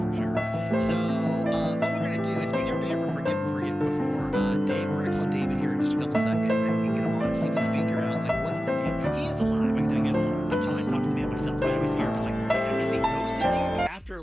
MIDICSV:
0, 0, Header, 1, 4, 480
1, 0, Start_track
1, 0, Key_signature, 0, "minor"
1, 0, Tempo, 724638
1, 233, Time_signature, 4, 2, 24, 8
1, 5990, Tempo, 730816
1, 9160, End_track
2, 0, Start_track
2, 0, Title_t, "Harp"
2, 0, Program_c, 0, 46
2, 0, Note_on_c, 0, 60, 34
2, 0, Note_on_c, 0, 65, 40
2, 0, Note_on_c, 0, 69, 35
2, 145, Note_off_c, 0, 69, 0
2, 210, Note_off_c, 0, 65, 0
2, 468, Note_on_c, 0, 57, 47
2, 1248, Note_off_c, 0, 60, 0
2, 2673, Note_off_c, 0, 57, 0
2, 2875, Note_on_c, 0, 55, 42
2, 4070, Note_on_c, 0, 57, 61
2, 4102, Note_off_c, 0, 55, 0
2, 6222, Note_off_c, 0, 57, 0
2, 6225, Note_on_c, 0, 57, 43
2, 6379, Note_on_c, 0, 60, 41
2, 6533, Note_on_c, 0, 62, 41
2, 7186, Note_on_c, 0, 47, 35
2, 7948, Note_off_c, 0, 47, 0
2, 8350, Note_off_c, 0, 60, 0
2, 8372, Note_off_c, 0, 62, 0
2, 8396, Note_on_c, 0, 67, 52
2, 8411, Note_off_c, 0, 57, 0
2, 9160, Note_off_c, 0, 67, 0
2, 9160, End_track
3, 0, Start_track
3, 0, Title_t, "String section"
3, 0, Program_c, 1, 48
3, 7919, Note_on_c, 1, 69, 72
3, 7919, Note_on_c, 1, 72, 58
3, 7921, Note_on_c, 1, 64, 57
3, 7922, Note_on_c, 1, 55, 65
3, 7923, Note_on_c, 1, 57, 56
3, 8864, Note_off_c, 1, 64, 0
3, 8865, Note_off_c, 1, 55, 0
3, 8866, Note_off_c, 1, 57, 0
3, 8878, Note_on_c, 1, 57, 63
3, 8880, Note_on_c, 1, 53, 59
3, 8883, Note_on_c, 1, 62, 58
3, 9160, Note_off_c, 1, 53, 0
3, 9160, Note_off_c, 1, 57, 0
3, 9160, Note_off_c, 1, 62, 0
3, 9160, Note_off_c, 1, 69, 0
3, 9160, Note_off_c, 1, 72, 0
3, 9160, End_track
4, 0, Start_track
4, 0, Title_t, "Upright piano"
4, 0, Program_c, 2, 0
4, 0, Control_c, 2, 64, 127
4, 0, Note_on_c, 2, 38, 46
4, 0, Note_on_c, 2, 45, 37
4, 0, Note_on_c, 2, 50, 38
4, 0, Note_on_c, 2, 53, 38
4, 0, Note_on_c, 2, 57, 43
4, 106, Note_off_c, 2, 45, 0
4, 116, Note_on_c, 2, 45, 39
4, 208, Note_off_c, 2, 38, 0
4, 215, Note_off_c, 2, 57, 0
4, 218, Note_off_c, 2, 50, 0
4, 219, Note_off_c, 2, 45, 0
4, 227, Note_off_c, 2, 53, 0
4, 229, Note_on_c, 2, 45, 45
4, 240, Control_c, 2, 64, 0
4, 242, Note_on_c, 2, 76, 75
4, 343, Control_c, 2, 64, 127
4, 355, Note_on_c, 2, 52, 30
4, 462, Note_off_c, 2, 76, 0
4, 467, Note_on_c, 2, 67, 43
4, 485, Note_on_c, 2, 72, 65
4, 576, Note_off_c, 2, 52, 0
4, 586, Note_on_c, 2, 52, 40
4, 717, Note_on_c, 2, 60, 44
4, 824, Note_off_c, 2, 52, 0
4, 834, Note_on_c, 2, 52, 41
4, 935, Note_off_c, 2, 72, 0
4, 953, Note_on_c, 2, 64, 38
4, 966, Note_on_c, 2, 74, 66
4, 1076, Note_off_c, 2, 52, 0
4, 1086, Note_on_c, 2, 52, 37
4, 1189, Note_off_c, 2, 45, 0
4, 1199, Note_on_c, 2, 45, 44
4, 1206, Note_on_c, 2, 76, 80
4, 1209, Note_off_c, 2, 74, 0
4, 1317, Note_off_c, 2, 52, 0
4, 1327, Note_on_c, 2, 52, 39
4, 1408, Note_off_c, 2, 67, 0
4, 1446, Note_on_c, 2, 67, 44
4, 1555, Note_off_c, 2, 52, 0
4, 1565, Note_on_c, 2, 52, 37
4, 1652, Note_off_c, 2, 60, 0
4, 1677, Note_on_c, 2, 72, 74
4, 1682, Note_on_c, 2, 60, 42
4, 1696, Note_off_c, 2, 76, 0
4, 1794, Note_off_c, 2, 52, 0
4, 1804, Note_on_c, 2, 52, 38
4, 1889, Note_off_c, 2, 64, 0
4, 1918, Note_on_c, 2, 64, 39
4, 2032, Note_off_c, 2, 52, 0
4, 2042, Note_on_c, 2, 52, 42
4, 2131, Note_off_c, 2, 45, 0
4, 2139, Note_off_c, 2, 67, 0
4, 2145, Note_off_c, 2, 60, 0
4, 2145, Note_off_c, 2, 72, 0
4, 2150, Note_off_c, 2, 64, 0
4, 2155, Note_on_c, 2, 72, 66
4, 2156, Note_off_c, 2, 52, 0
4, 2161, Note_on_c, 2, 43, 45
4, 2164, Control_c, 2, 64, 0
4, 2264, Control_c, 2, 64, 127
4, 2275, Note_on_c, 2, 50, 34
4, 2396, Note_on_c, 2, 65, 42
4, 2509, Note_off_c, 2, 50, 0
4, 2519, Note_on_c, 2, 50, 41
4, 2521, Note_on_c, 2, 69, 62
4, 2525, Note_off_c, 2, 72, 0
4, 2646, Note_on_c, 2, 60, 43
4, 2753, Note_off_c, 2, 50, 0
4, 2763, Note_on_c, 2, 50, 37
4, 2868, Note_on_c, 2, 71, 64
4, 2882, Note_on_c, 2, 62, 37
4, 2887, Note_off_c, 2, 69, 0
4, 2984, Note_off_c, 2, 50, 0
4, 2994, Note_on_c, 2, 50, 40
4, 3093, Note_off_c, 2, 71, 0
4, 3104, Note_off_c, 2, 43, 0
4, 3107, Note_on_c, 2, 72, 60
4, 3114, Note_on_c, 2, 43, 48
4, 3226, Note_off_c, 2, 50, 0
4, 3236, Note_on_c, 2, 50, 41
4, 3324, Note_off_c, 2, 65, 0
4, 3357, Note_on_c, 2, 65, 48
4, 3468, Note_off_c, 2, 50, 0
4, 3478, Note_on_c, 2, 50, 34
4, 3569, Note_off_c, 2, 60, 0
4, 3588, Note_on_c, 2, 60, 42
4, 3704, Note_off_c, 2, 50, 0
4, 3713, Note_on_c, 2, 50, 42
4, 3801, Note_off_c, 2, 72, 0
4, 3807, Note_off_c, 2, 62, 0
4, 3834, Note_on_c, 2, 62, 46
4, 3942, Note_off_c, 2, 50, 0
4, 3952, Note_on_c, 2, 50, 46
4, 4044, Note_off_c, 2, 43, 0
4, 4051, Note_off_c, 2, 65, 0
4, 4054, Note_off_c, 2, 60, 0
4, 4064, Note_off_c, 2, 62, 0
4, 4067, Note_off_c, 2, 50, 0
4, 4067, Note_on_c, 2, 45, 50
4, 4071, Note_on_c, 2, 76, 79
4, 4078, Control_c, 2, 64, 0
4, 4189, Note_on_c, 2, 52, 39
4, 4192, Control_c, 2, 64, 127
4, 4302, Note_on_c, 2, 72, 83
4, 4307, Note_on_c, 2, 64, 48
4, 4317, Note_off_c, 2, 76, 0
4, 4419, Note_off_c, 2, 52, 0
4, 4428, Note_on_c, 2, 52, 40
4, 4552, Note_on_c, 2, 55, 41
4, 4663, Note_off_c, 2, 52, 0
4, 4673, Note_on_c, 2, 52, 39
4, 4771, Note_on_c, 2, 74, 63
4, 4789, Note_on_c, 2, 60, 38
4, 4800, Note_off_c, 2, 72, 0
4, 4903, Note_off_c, 2, 52, 0
4, 4913, Note_on_c, 2, 52, 40
4, 5011, Note_on_c, 2, 76, 70
4, 5026, Note_off_c, 2, 45, 0
4, 5027, Note_off_c, 2, 74, 0
4, 5036, Note_on_c, 2, 45, 54
4, 5145, Note_off_c, 2, 52, 0
4, 5154, Note_on_c, 2, 52, 40
4, 5241, Note_off_c, 2, 64, 0
4, 5276, Note_on_c, 2, 64, 48
4, 5388, Note_off_c, 2, 52, 0
4, 5398, Note_on_c, 2, 52, 36
4, 5481, Note_off_c, 2, 76, 0
4, 5484, Note_off_c, 2, 55, 0
4, 5491, Note_on_c, 2, 76, 80
4, 5514, Note_on_c, 2, 55, 38
4, 5626, Note_off_c, 2, 52, 0
4, 5636, Note_on_c, 2, 52, 38
4, 5722, Note_off_c, 2, 60, 0
4, 5745, Note_on_c, 2, 72, 65
4, 5747, Note_off_c, 2, 76, 0
4, 5747, Note_on_c, 2, 60, 39
4, 5859, Note_off_c, 2, 52, 0
4, 5869, Note_on_c, 2, 52, 42
4, 5966, Note_off_c, 2, 45, 0
4, 5971, Note_off_c, 2, 64, 0
4, 5977, Note_off_c, 2, 55, 0
4, 5981, Note_off_c, 2, 60, 0
4, 5985, Note_off_c, 2, 52, 0
4, 5986, Note_on_c, 2, 38, 46
4, 5986, Note_on_c, 2, 74, 60
4, 5994, Note_off_c, 2, 72, 0
4, 5997, Control_c, 2, 64, 0
4, 6107, Note_on_c, 2, 45, 40
4, 6118, Control_c, 2, 64, 127
4, 6224, Note_on_c, 2, 57, 37
4, 6338, Note_off_c, 2, 45, 0
4, 6347, Note_on_c, 2, 45, 36
4, 6440, Note_off_c, 2, 74, 0
4, 6471, Note_on_c, 2, 50, 41
4, 6580, Note_off_c, 2, 45, 0
4, 6590, Note_on_c, 2, 45, 40
4, 6710, Note_on_c, 2, 53, 40
4, 6710, Note_on_c, 2, 72, 63
4, 6815, Note_off_c, 2, 45, 0
4, 6825, Note_on_c, 2, 45, 37
4, 6921, Note_off_c, 2, 38, 0
4, 6925, Note_off_c, 2, 57, 0
4, 6933, Note_off_c, 2, 72, 0
4, 6936, Note_off_c, 2, 50, 0
4, 6942, Note_off_c, 2, 53, 0
4, 6943, Note_off_c, 2, 45, 0
4, 6951, Note_on_c, 2, 43, 51
4, 6957, Note_on_c, 2, 71, 72
4, 6958, Control_c, 2, 64, 0
4, 7055, Control_c, 2, 64, 127
4, 7072, Note_on_c, 2, 50, 34
4, 7190, Note_on_c, 2, 67, 44
4, 7295, Note_off_c, 2, 50, 0
4, 7305, Note_on_c, 2, 50, 35
4, 7425, Note_on_c, 2, 47, 40
4, 7536, Note_off_c, 2, 50, 0
4, 7546, Note_on_c, 2, 50, 37
4, 7652, Note_off_c, 2, 71, 0
4, 7677, Note_on_c, 2, 62, 37
4, 7680, Note_on_c, 2, 72, 79
4, 7684, Note_off_c, 2, 67, 0
4, 7694, Note_on_c, 2, 67, 48
4, 7695, Note_on_c, 2, 64, 49
4, 7788, Note_off_c, 2, 50, 0
4, 7798, Note_on_c, 2, 50, 41
4, 7891, Note_off_c, 2, 43, 0
4, 7898, Note_off_c, 2, 47, 0
4, 7910, Note_off_c, 2, 62, 0
4, 7913, Note_off_c, 2, 50, 0
4, 7925, Control_c, 2, 64, 0
4, 7925, Note_on_c, 2, 33, 53
4, 7925, Note_on_c, 2, 45, 53
4, 8040, Control_c, 2, 64, 127
4, 8261, Note_on_c, 2, 76, 92
4, 8275, Note_off_c, 2, 72, 0
4, 8277, Note_off_c, 2, 67, 0
4, 8285, Note_on_c, 2, 72, 62
4, 8287, Note_on_c, 2, 67, 59
4, 8400, Note_on_c, 2, 55, 44
4, 8402, Note_on_c, 2, 57, 36
4, 8405, Note_on_c, 2, 60, 49
4, 8614, Note_on_c, 2, 81, 88
4, 8617, Note_off_c, 2, 64, 0
4, 8637, Note_off_c, 2, 76, 0
4, 8844, Note_off_c, 2, 81, 0
4, 8850, Note_off_c, 2, 33, 0
4, 8850, Note_off_c, 2, 45, 0
4, 8850, Note_off_c, 2, 72, 0
4, 8851, Note_off_c, 2, 67, 0
4, 8856, Note_on_c, 2, 79, 92
4, 8860, Note_off_c, 2, 55, 0
4, 8861, Note_off_c, 2, 57, 0
4, 8862, Note_off_c, 2, 60, 0
4, 8876, Note_on_c, 2, 72, 60
4, 8877, Note_on_c, 2, 41, 58
4, 8878, Note_on_c, 2, 29, 51
4, 8880, Note_on_c, 2, 74, 65
4, 8881, Control_c, 2, 64, 0
4, 8982, Control_c, 2, 64, 127
4, 9102, Note_on_c, 2, 77, 88
4, 9109, Note_off_c, 2, 79, 0
4, 9160, Note_off_c, 2, 29, 0
4, 9160, Note_off_c, 2, 41, 0
4, 9160, Note_off_c, 2, 72, 0
4, 9160, Note_off_c, 2, 74, 0
4, 9160, Note_off_c, 2, 77, 0
4, 9160, End_track
0, 0, End_of_file